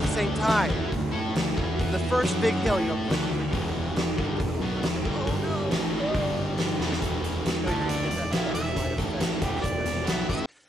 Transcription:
<<
  \new Staff \with { instrumentName = "Harmonica" } { \time 4/4 \key d \lydian \tempo 4 = 138 r1 | r1 | r1 | r1 |
r4. a'8 d''4 e''8 e''8~ | e''8 r4 g'8 d''4 e''8 e''8 | }
  \new Staff \with { instrumentName = "Distorted electric guitar" } { \clef bass \time 4/4 \key d \lydian <d a d'>4 <d a>8 <e b e'>8 <d a>8 <a e' a'>8 <d a>8 <e b e'>8~ | <e b e'>4 <fis cis' fis'>4 <a e' a'>4 <d a d'>8 <d a>8 | <e, b, e>4 <e, b,>8 <g, d g>8 <e, b,>8 <b, fis b>8 <e, b,>8 <g, d g>8~ | <g, d g>4 <a, e a>4 <g, d g>4. <e, b, e>8 |
<e, b, e>4 <e, b,>8 <d a d'>4 <e, b,>8 <ais, f ais>8 <e, b,>8 | <e, b,>8 <a, e a>4 <e, b, e>8 <e, b,>8 <e, b,>8 <b, fis b>8 <a, e a>8 | }
  \new Staff \with { instrumentName = "Fingered electric bass" } { \clef bass \time 4/4 \key d \lydian d,4 d,8 e,8 d,8 a,8 d,8 e,8~ | e,4 fis,4 a,4 d,8 d,8 | e,,4 e,,8 g,,8 e,,8 b,,8 e,,8 g,,8~ | g,,4 a,,4 g,,4. e,,8 |
e,,4 e,,8 d,4 e,,8 ais,,8 e,,8 | e,,8 a,,4 e,,8 e,,8 e,,8 b,,8 a,,8 | }
  \new DrumStaff \with { instrumentName = "Drums" } \drummode { \time 4/4 <hho bd>4 <hho sn>8 bd8 <hho bd>4 <hho sn>8 bd8 | <hho bd>4 <hho sn>4 <hho bd>4 <hho sn>4 | <hho bd>4 <hho sn>8 bd8 <hho bd>4 <hho sn>8 bd8 | <hho bd>4 <hho sn>4 <hho bd>4 <hho sn>8 sn16 sn16 |
<hh bd>8 hh8 <hh sn>8 <hh bd>8 hh8 hh8 <hh sn>8 hh8 | <hh bd>8 <hh bd>8 <hh sn>8 <hh bd>8 <hh bd>8 <hh sn>8 <hh sn>8 <hh bd>8 | }
>>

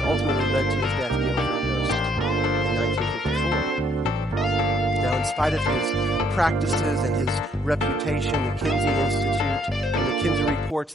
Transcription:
<<
  \new Staff \with { instrumentName = "Lead electric guitar" } { \time 4/4 \key g \minor \tempo 4 = 112 \tuplet 3/2 { d''4 c''8~ } c''8 bes'4 d''4 c''8 | c''4. bes'8 c''4 r4 | f''2 d''16 c''16 d''4 r8 | r1 |
f''2 d''16 c''16 d''4 r8 | }
  \new Staff \with { instrumentName = "Tonewheel organ" } { \time 4/4 \key g \minor << { r1 | r1 | r1 | r2 r8 g''8 f''8 d''8 |
r1 | } \\ { <bes d' f' a'>4. r8 <bes d' ees' g'>8 <bes d' ees' g'>4 r8 | <bes d' f' a'>4. r8 <c' d' fis' a'>8 <c' d' fis' a'>4 r8 | <bes d' f' a'>4. r4 <bes d' f' c''>4 r8 | <bes d' f' c''>4. r4 <bes d' f' a'>4 r8 |
<bes d' f' g'>4. r4 <bes d' f' a'>4 r8 | } >> }
  \new Staff \with { instrumentName = "Clean electric guitar" } { \time 4/4 \key g \minor r8 <f bes d' a'>8 r8 <f bes d' a'>8 r8 <ees bes d' g'>8 r8 <ees bes d' g'>8 | r8 <f bes d' a'>8 r8 <f bes d' a'>8 r8 <fis c' d' a'>8 r8 <fis c' d' a'>8 | r8 <f bes d' a'>8 r8 <f bes d' a'>8 r8 <f bes d' a'>8 r8 <f bes d' a'>8 | r8 <f bes d' a'>8 r8 <f bes d' a'>8 r8 <f bes d' a'>8 r8 <f bes d' a'>8 |
r8 <f bes d' a'>8 r8 <f bes d' a'>8 r8 <f bes d' a'>8 r8 <f bes d' a'>8 | }
  \new Staff \with { instrumentName = "Fingered electric bass" } { \clef bass \time 4/4 \key g \minor g,,2 c,8. r16 c,8 a,,8 | g,,2 d,8. r16 d,8 a,,8 | g,,2 g,,8. r16 g,,8 g,,8 | g,,2 g,,8. r16 g,,8 g,,8 |
g,,2 g,,8. r16 g,,8 g,,8 | }
>>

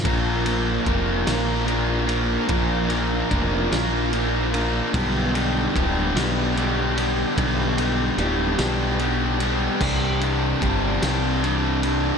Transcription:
<<
  \new Staff \with { instrumentName = "Distorted electric guitar" } { \time 6/8 \key bes \mixolydian \tempo 4. = 49 <bes, f bes d' f' bes'>8 <bes d' f' bes'>8 <bes d' f' bes'>8 <bes d' f' bes'>8 <bes d' f' bes'>8 <bes d' f' bes'>8 | <bes, f bes d' f' bes'>8 <bes d' f' bes'>8 <bes d' f' bes'>8 <bes d' f' bes'>8 <bes d' f' bes'>8 <bes d' f' bes'>8 | <g, d g b d' g'>8 <g b d' g'>8 <g b d' g'>8 <g b d' g'>8 <g b d' g'>8 <g b d' g'>8 | <g, d g b d' g'>8 <g b d' g'>8 <g b d' g'>8 <g b d' g'>8 <g b d' g'>8 <g b d' g'>8 |
<c, g, c g d'>8 <c g d'>8 <g, c g d'>8 <c g d'>8 <g, c g d'>8 <c g d'>8 | }
  \new Staff \with { instrumentName = "Fingered electric bass" } { \clef bass \time 6/8 \key bes \mixolydian bes,,4 f,,8 bes,,4. | bes,,4 f,,8 bes,,4. | b,,4 d,,8 b,,4. | b,,4 d,,8 b,,4. |
c,4 g,,8 c,4. | }
  \new DrumStaff \with { instrumentName = "Drums" } \drummode { \time 6/8 <bd cymr>8 cymr8 <bd cymr>8 <cymr sn>8 cymr8 cymr8 | <bd cymr>8 cymr8 <bd cymr>8 <cymr sn>8 cymr8 cymr8 | <bd cymr>8 cymr8 <bd cymr>8 <cymr sn>8 cymr8 cymr8 | <bd cymr>8 cymr8 cymr8 <cymr sn>8 cymr8 cymr8 |
<cymc bd>8 cymr8 <bd cymr>8 <cymr sn>8 cymr8 cymr8 | }
>>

